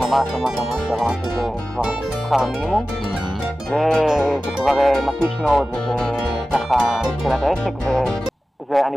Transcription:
0.00 D#2 D#3 G3 A#3 D4 G4 A#4
0.25 D#3 G3 A#3 D4 G4 A4
0.46 D2 G4
0.52 D#3 G3 A#3 D4 G4
0.57 A#4
0.71 A4
0.76 D#2 D#3 G3 A#3 D4 G4
0.93 A#3 D4 G4
0.98 G4
1.02 F2 F3 C4 D#4 A4
1.09 G4
1.24 F4
1.29 F1 F3 C4 D#4 A4
1.54 G1 F3 C4
1.59 D#4 A4
1.81 A1 F3 C4 D#4 A4
1.98 C4 D#4 A4 C5
2.08 A#1 D3 F3 A#3 D4 A4
2.12 D5
2.38 D3 F3 A#3 D4 A4 C5
2.54 A#4
2.60 F1 D3 F3 A#3 D4 A4
2.88 D3 F3 A#3 D4 A4 D5
3.02 A#3 D4 A4 F5
3.12 D#2 D#3 F#3 C4 D#4 A#4
3.16 F#5
3.39 D#3 F#3 C4 D#4 A#4 F5
3.60 A#1 D#5
3.65 D#3 F#3 C4 D#4 A#4
3.91 D#3 F#3 C4 D#4 A#4
4.05 C4 D#4 A#4 C5
4.15 F2 F3 A#3 D#4 F4 A#4
4.43 F3 A#3 D#4 F4 A#4 D5
4.57 C5
4.66 C2 F3 A#3 D#4 F4 A#4
4.94 F3 A#3 D#4 F4 A#4
5.10 D#4 F4 A#4
5.19 A#1 D3 F3 A#3 D4 A4 A#4
5.46 C2 D3 F3 A#3 D4 A4
5.72 A#1 D3 F3 A#3 D4 A4
5.97 A1 D3 F3 A#3 D4 A4
6.13 A#3 D4 A4
6.18 A#4
6.24 D2 D3 F3 A#3 D4 G4
6.50 D#2 D3 F3 A#3 D4 G4 D5
6.75 F2 D3 F3 A#3 D4 G4
6.80 D5
7.01 D2 D3 F3 A#3 D4 C5
7.05 G4
7.18 A#3 D4 G4 A#4
7.27 C2 C3 G3 A#3 D#4 G4
7.53 A1 C3 G3 A#3 G4
7.57 D#4
7.79 A#1 C3 G3 A#3 D#4 G4
8.05 G1 C3 G3 A#3 D#4 G4
8.21 A#3 D#4 G4

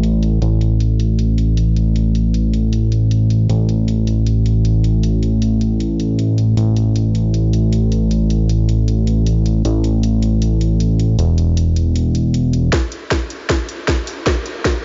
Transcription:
Already playing: A1
0.03 closed hi-hat
0.23 closed hi-hat
0.42 A1, closed hi-hat
0.61 closed hi-hat
0.80 closed hi-hat
1.00 closed hi-hat
1.19 closed hi-hat
1.38 closed hi-hat
1.57 closed hi-hat
1.76 closed hi-hat
1.96 closed hi-hat
2.15 closed hi-hat
2.34 closed hi-hat
2.54 closed hi-hat
2.73 closed hi-hat
2.92 closed hi-hat
3.11 closed hi-hat
3.30 closed hi-hat
3.50 A1, closed hi-hat
3.69 closed hi-hat
3.88 closed hi-hat
4.07 closed hi-hat
4.27 closed hi-hat
4.46 closed hi-hat
4.65 closed hi-hat
4.84 closed hi-hat
5.03 closed hi-hat
5.23 closed hi-hat
5.42 closed hi-hat
5.61 closed hi-hat
5.80 closed hi-hat
6.00 closed hi-hat
6.19 closed hi-hat
6.38 closed hi-hat
6.57 A1, closed hi-hat
6.76 closed hi-hat
6.96 closed hi-hat
7.15 closed hi-hat
7.34 closed hi-hat
7.53 closed hi-hat
7.73 closed hi-hat
7.92 closed hi-hat
8.11 closed hi-hat
8.30 closed hi-hat
8.49 closed hi-hat
8.69 closed hi-hat
8.88 closed hi-hat
9.07 closed hi-hat
9.26 closed hi-hat
9.46 closed hi-hat
9.65 A1, closed hi-hat
9.84 closed hi-hat
10.03 closed hi-hat
10.22 closed hi-hat
10.42 closed hi-hat
10.61 closed hi-hat
10.80 closed hi-hat
11.00 closed hi-hat
11.19 E1, closed hi-hat
11.38 closed hi-hat
11.57 closed hi-hat
11.76 closed hi-hat
11.96 closed hi-hat
12.15 closed hi-hat
12.34 closed hi-hat
12.53 closed hi-hat
12.73 kick, snare, closed hi-hat
12.92 closed hi-hat
13.11 kick, snare, closed hi-hat
13.30 closed hi-hat
13.49 kick, snare, closed hi-hat
13.69 closed hi-hat
13.88 kick, snare, closed hi-hat
14.07 open hi-hat
14.27 kick, snare, closed hi-hat
14.46 closed hi-hat
14.65 kick, snare, closed hi-hat

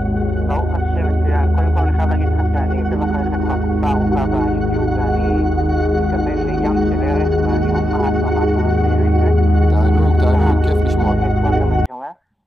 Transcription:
Already playing: G#1 D#2 G#3 D#4 F#4 C#5 F#5
1.66 G#4

